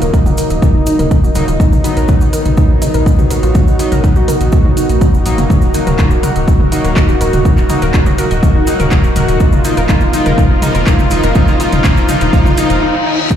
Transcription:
Already playing: D#3 F#3 A#3 D#4
0.02 D#1 A#4, closed hi-hat, cabasa
0.13 D#4, kick, closed hi-hat, cabasa
0.26 D#1 F#4, mid tom, cabasa
0.37 A#4, open hi-hat, cabasa
0.50 D#1 D#5, closed hi-hat, cabasa
0.62 D#4, kick, closed hi-hat, mid tom, cabasa
0.75 D#1 D#4
0.86 D#4, open hi-hat, cabasa
0.99 D#1 A#4, closed hi-hat, mid tom, cabasa
1.11 D#4, kick, closed hi-hat, cabasa
1.24 D#1 F#4, cabasa
1.35 D#1 F#3 A#3 D#4 A#4, open hi-hat, mid tom, cabasa
1.48 D#1 F4, closed hi-hat, cabasa
1.60 F#3 D#4, kick, closed hi-hat, cabasa
1.72 B1 D#4, mid tom, cabasa
1.84 F#3 B3 D#4, open hi-hat, cabasa
1.97 B1 A#4, closed hi-hat, cabasa
2.08 D#4, kick, closed hi-hat, mid tom, cabasa
2.21 B1 F#4, cabasa
2.33 D#4 A#4, open hi-hat, cabasa
2.45 B1 D#5, closed hi-hat, mid tom, cabasa
2.57 D#4, kick, closed hi-hat, cabasa
2.70 B1 D#4
2.82 D#4, open hi-hat, mid tom, cabasa
2.94 B1 A#4, closed hi-hat, cabasa
3.06 D#4, kick, closed hi-hat, cabasa
3.19 B1 F#4, mid tom, cabasa
3.30 B1 F#4 A#4, open hi-hat, cabasa
3.43 B1 F4, closed hi-hat, cabasa
3.55 D#4 A#4, kick, closed hi-hat, mid tom, cabasa
3.67 B1 D#4, cabasa
3.79 F#3 B3 D#4, open hi-hat, cabasa
3.92 B1 A#4, closed hi-hat, mid tom, cabasa
4.04 D#4 F#4, kick, closed hi-hat, cabasa
4.16 B1 F#4, cabasa
4.28 A#4, open hi-hat, mid tom, cabasa
4.41 B1 D#5, closed hi-hat, cabasa
4.52 D#4, kick, closed hi-hat, cabasa
4.65 B1 D#4, mid tom
4.77 D#4, open hi-hat, cabasa
4.89 B1 A#3, closed hi-hat, cabasa
5.01 D#4, kick, closed hi-hat, mid tom, cabasa
5.14 F#1 F#4, cabasa
5.26 B1 F#3 A#3 D#4 F4, open hi-hat, cabasa
5.38 F#1 A#3, closed hi-hat, mid tom, cabasa
5.50 D#3 D#4 F#4, kick, closed hi-hat, mid tom, riser, cabasa
5.62 D#1 D#4, cabasa
5.74 F#3 A#3 D#4, open hi-hat, cabasa
5.87 D#1 A#4, closed hi-hat, mid tom, cabasa
5.99 D#4, kick, clap, closed hi-hat, cabasa
6.11 D#1 F#4, cabasa
6.23 F#4 A#4, open hi-hat, mid tom, cabasa
6.36 D#1 D#5, closed hi-hat, cabasa
6.48 D#4 F#4, kick, closed hi-hat, cabasa
6.60 D#1 D#4, mid tom
6.72 F#3 A#3 D#4, open hi-hat, cabasa
6.84 D#1 A#4, closed hi-hat, cabasa
6.96 D#4, kick, clap, closed hi-hat, mid tom, cabasa
7.09 D#1 F#4, cabasa
7.21 D#1 F#4 A#4, open hi-hat, cabasa
7.33 D#1 D#5, closed hi-hat, mid tom, cabasa
7.45 D#4 F#4, kick, closed hi-hat, cabasa
7.58 D#1 D#4, clap, cabasa
7.69 F#3 A#3 D#4, open hi-hat, mid tom, cabasa
7.82 D#1 A#4, closed hi-hat, cabasa
7.94 D#4, kick, clap, closed hi-hat, cabasa
8.06 D#1 F#4, mid tom, cabasa
8.18 F#4 A#4, open hi-hat, cabasa
8.31 D#1 D#5, closed hi-hat, cabasa
8.43 D#4 F#4, kick, closed hi-hat, mid tom, cabasa
8.55 D#1 D#4
8.67 F#3 A#3 D#4, open hi-hat, cabasa
8.80 D#1 A#4, closed hi-hat, mid tom, cabasa
8.91 D#4, kick, clap, closed hi-hat, cabasa
9.04 D#1 F#4, cabasa
9.16 D#1 F#4 A#4, open hi-hat, mid tom, cabasa
9.28 D#1 D#5, closed hi-hat, cabasa
9.40 B2 G#3 D#4 F4, kick, closed hi-hat, cabasa
9.52 F1 D#4, mid tom, cabasa
9.64 F3 A#3 D#4, open hi-hat, cabasa
9.77 F1 A#4, closed hi-hat, cabasa
9.89 D#4 F4, kick, clap, closed hi-hat, mid tom, cabasa
10.01 F1 D#4, cabasa
10.13 F3 A#3 D#4, open hi-hat, cabasa
10.26 F1 A#4, closed hi-hat, mid tom, cabasa
10.38 D#4 F4, kick, closed hi-hat, cabasa
10.50 F1 D#4
10.62 F3 A#3 D#4, open hi-hat, mid tom, cabasa
10.75 F1 A#4, closed hi-hat, cabasa
10.87 D#4 F4, kick, clap, closed hi-hat, cabasa
10.99 F1 D#4, mid tom, cabasa
11.10 F1 F3 A#3 D#4, open hi-hat, cabasa
11.23 F1 A#4, closed hi-hat, cabasa
11.35 F3 A#3 D#4 F4, kick, closed hi-hat, mid tom, cabasa
11.48 F1 D#4, clap, cabasa
11.60 F3 A#3 D#4 F4, open hi-hat, cabasa
11.72 F1 D#4, closed hi-hat, mid tom, cabasa
11.84 F3 A#3 D#4 F4, kick, clap, closed hi-hat, cabasa
11.97 F1 D#4, cabasa
12.09 F3 A#3 D#4 F4, open hi-hat, mid tom, cabasa
12.21 F1 D#4, closed hi-hat, cabasa
12.33 F3 A#3 D#4 F4, kick, closed hi-hat, reverse cymbal, cabasa
12.46 F1 D#4, mid tom, cabasa
12.57 F3 A#3 D#4 F4, open hi-hat, cabasa
12.70 F1 D#4, closed hi-hat, cabasa
12.82 D#4
12.94 D#4
13.06 D#4
13.19 D#4
13.31 D#3 D#4 F#4 A#4, kick, closed hi-hat, mid tom, cabasa

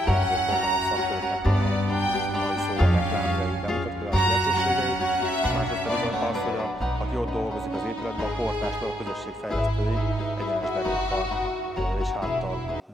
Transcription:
Already playing: E4
0.06 F#2 C#4 F#4 A#4 C#5 F#5
0.51 F#4 A#4 C#5 F#5 A#5
0.97 C#4 F#4 A#4 C#5 F#5
1.22 F#4 A#4 C#5 F#5
1.45 G2 B3 D4 G4 B4 D5
1.89 D4 G4 B4 D5 G5
2.13 D4 G4 B4 D5
2.33 D4 G4 B4 D5 G5
2.57 D4 G4 B4 D5
2.78 F2 C#4 F4 G#4 C#5 F5
3.24 F4 G#4 C#5 F5
3.68 F4 G#4 C#5 F5
4.12 F#2 F#4 A#4 C#5 F#5 A#5
4.56 C#4 F#4 A#4 C#5 F#5
4.77 F#4 A#4 C#5 F#5
4.99 C#4 F#4 A#4 C#5 F#5
5.22 C#4 F#4 A#4 C#5 E5 F#5
5.43 B1 D4 B4 D5 F#5
5.50 C#4 E5
5.55 D4 F#5
5.60 D4 F#5
5.66 C#4 E5
5.88 B3 D4 B4 D5 F#5
6.12 A3 D4 B4 C#5 D5 F#5
6.34 F#3 D4 B4 D5 F#5
6.58 D4 B4 D5 F#5
6.80 B1 D#4 B4 D#5 F#5
7.19 D#4
7.25 C#4 D#4 B4 D#5 F#5
7.51 D#4 B4 D#5 F#5
7.73 D#4 B4 D#5 F#5
7.97 D#4 B4 D#5 F#5
8.18 G#1 D#4 G#4 B4 D#5
8.63 D#4 G#4 B4 D#5
9.06 D#4 G#4 B4 D#5
9.50 G#1 E4 G#4 B4 E5
9.96 D#4 E4 G#4 B4 E5
10.19 E4 G#4 B4 E5
10.40 E4 G#4 B4 E5
10.63 E4 F#4 G#4 B4 E5
10.84 F#1 D#4 B4 D#5 F#5
11.31 D#4 B4 D#5 F#5
11.76 F#1 F#4 A#4 C#5 F#5
12.00 F#4 A#4 C#5 F#5
12.22 E1 E4 G#4 B4 E5
12.48 E4
12.68 E4 G#4 B4 E5
12.72 D#4

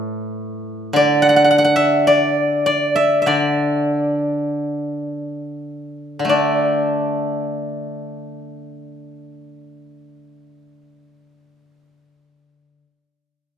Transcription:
Already playing: A2 A4
0.93 D3 D5
1.22 F#5
1.29 F#5
1.36 F#5
1.44 F#5
1.51 F#5
1.58 F#5
1.64 F#5
1.76 E5
2.07 D5
2.66 D5
2.96 E5
3.22 E5
3.26 D3 D5
6.19 D3
6.25 A3
6.29 D4 D5

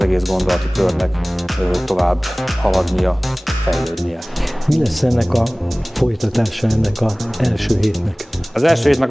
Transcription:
0.01 F2, kick, closed hi-hat
0.26 open hi-hat
0.40 F1, closed hi-hat
0.50 kick, clap, closed hi-hat
0.75 A#2, open hi-hat
0.89 D#2, closed hi-hat
1.00 F2, kick, closed hi-hat
1.14 F2
1.25 open hi-hat
1.39 closed hi-hat
1.50 kick, clap, closed hi-hat
1.63 F2
1.74 C3, open hi-hat
1.88 closed hi-hat
1.99 C2, kick, closed hi-hat
2.24 clap, open hi-hat
2.38 C3, closed hi-hat
2.49 kick, clap, closed hi-hat
2.74 F2, open hi-hat
2.87 A#1, closed hi-hat
2.98 kick, closed hi-hat
3.23 C3, open hi-hat
3.37 closed hi-hat
3.48 kick, clap, closed hi-hat
3.73 C3, open hi-hat
3.86 closed hi-hat
3.97 F2, closed hi-hat, shaker
4.22 shaker
4.36 F1, closed hi-hat, shaker
4.47 closed hi-hat, shaker
4.61 shaker
4.72 A#2, shaker
4.86 D#2, closed hi-hat, shaker
4.97 F2, closed hi-hat, shaker
5.11 F2, shaker
5.22 shaker
5.35 closed hi-hat, shaker
5.46 closed hi-hat, shaker
5.60 F2
5.71 F1, shaker
5.85 closed hi-hat, shaker
5.96 A#1, closed hi-hat, shaker
6.21 shaker
6.35 A#2, closed hi-hat, shaker
6.46 closed hi-hat, shaker
6.60 shaker
6.70 D2, shaker
6.84 G#1, closed hi-hat, shaker
6.96 closed hi-hat, shaker
7.09 shaker
7.20 A#2, shaker
7.34 F2, closed hi-hat, shaker
7.45 F2, closed hi-hat, shaker
7.59 G#1
7.69 A#1, shaker
7.83 closed hi-hat, shaker
7.94 F2, closed hi-hat, shaker
8.19 shaker
8.33 F1, closed hi-hat, shaker
8.44 closed hi-hat, shaker
8.58 shaker
8.69 A#2, shaker
8.83 D#2, closed hi-hat, shaker
8.94 F2, closed hi-hat, shaker

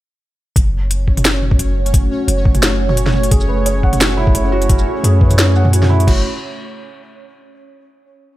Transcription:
0.56 F#1 A3 C#4 F#4 C#5, kick, closed hi-hat
0.91 closed hi-hat
1.08 kick
1.17 closed hi-hat, mid tom
1.25 snare, closed hi-hat
1.42 mid tom
1.51 kick
1.59 F#1, closed hi-hat
1.86 closed hi-hat
1.94 kick, closed hi-hat
2.28 F#1, closed hi-hat
2.45 kick
2.55 closed hi-hat, mid tom
2.63 snare, closed hi-hat
2.89 mid tom
2.97 closed hi-hat
3.06 snare, mid tom
3.14 mid tom
3.23 closed hi-hat
3.31 F#1 E4 G#4, kick, closed hi-hat
3.41 shaker
3.48 B4
3.66 C#5, closed hi-hat
3.83 F#5, kick
3.93 closed hi-hat, mid tom
4.00 F#4, snare, closed hi-hat, mid tom
4.10 shaker
4.17 E4, mid tom
4.27 kick
4.35 F#1 C#5, closed hi-hat
4.52 F#4
4.62 closed hi-hat, shaker
4.69 C#4, kick, closed hi-hat
4.79 shaker
4.87 F#4
5.04 F#2 G#4, closed hi-hat
5.21 B4, kick
5.31 closed hi-hat, mid tom, shaker
5.38 C#5, snare, closed hi-hat
5.56 F#5, shaker
5.65 mid tom
5.73 F#4, closed hi-hat
5.82 snare, mid tom
5.90 E4, mid tom
6.00 closed hi-hat
6.07 F#1 F#4, kick, crash

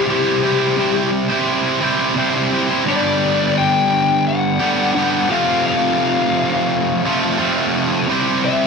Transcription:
Already playing: G4
0.07 C3 G3 C4 E4 G4 C5
0.42 C4 E4 G4 C5
0.77 C3 G3 C4 E4 G4 C5
0.94 C4 E4 G4 C5
1.12 muted distorted electric guitar stroke
1.29 C4 E4 G4 C5
1.81 C4 E4 G4 C5
2.16 C3 G3 C4 E4 G4 C5
2.33 C4 E4 G4 C5
2.50 C4 E4 G4 C5
2.68 C4 E4 G4 C5
2.85 G2 D3 G3 B3 D4 G4
2.90 D5
3.58 G5
4.28 F#5
4.60 G2 D3 G3 B3 D4 G4
4.94 G2 D3 G3 B3 D4
4.99 G4
5.29 F2 C3 F3 A3 C4 F4 F5
5.67 F5
7.03 F2 C3 F3 A3 C4
7.07 F4
7.38 F2 C3 F3 A3 C4 F4
8.08 C3 G3 C4 E4 G4
8.12 C5
8.45 E5

